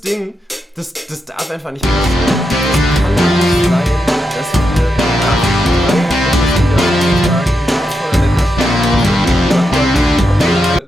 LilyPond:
<<
  \new Staff \with { instrumentName = "Transistor combo organ" } { \time 4/4 \key g \major \tempo 4 = 133 r1 | <g' d'' b''>1~ | <g' d'' b''>1 | <g' d'' b''>1~ |
<g' d'' b''>1 | <g' d'' b''>1 | }
  \new Staff \with { instrumentName = "Distorted electric guitar" } { \clef bass \time 4/4 \key g \major r1 | <g, g>8 <f, f>8 r8 <c c'>8 <d d'>8 g,8 <f f'>4 | r2 g,8 r8 <bes, bes>4 | <g, g>8 <f, f>8 r8 <c c'>8 <d d'>8 g,8 <f f'>4 |
r2 g,8 r8 <bes, bes>4 | <g, g>8 <f, f>8 r8 <c c'>8 <d d'>8 g,8 <f f'>4 | }
  \new Staff \with { instrumentName = "Fingered electric bass" } { \clef bass \time 4/4 \key g \major r1 | g,,8 f,,8 r8 c,8 d,8 g,,8 f,4 | r2 g,,8 r8 bes,,4 | g,,8 f,,8 r8 c,8 d,8 g,,8 f,4 |
r2 g,,8 r8 bes,,4 | g,,8 f,,8 r8 c,8 d,8 g,,8 f,4 | }
  \new DrumStaff \with { instrumentName = "Drums" } \drummode { \time 4/4 hh4 hh4 hh4 hh4 | <bd cymr>8 <bd cymr>8 <cymr sn>8 cymr8 <bd cymr>8 <bd cymr>8 <cymr sn>8 cymr16 bd16 | <bd cymr>8 <bd cymr>8 <cymr sn>8 cymr8 <bd cymr>8 <bd cymr>8 <cymr sn>8 cymr16 bd16 | <bd cymr>8 <bd cymr>8 <cymr sn>8 cymr8 <bd cymr>8 <bd cymr>8 <cymr sn>8 cymr16 bd16 |
<bd cymr>8 <bd cymr>8 <cymr sn>8 cymr8 <bd cymr>8 <bd cymr>8 <cymr sn>8 cymr16 bd16 | <bd cymr>8 <bd cymr>8 <cymr sn>8 cymr8 <bd cymr>8 <bd cymr>8 <cymr sn>8 cymr8 | }
>>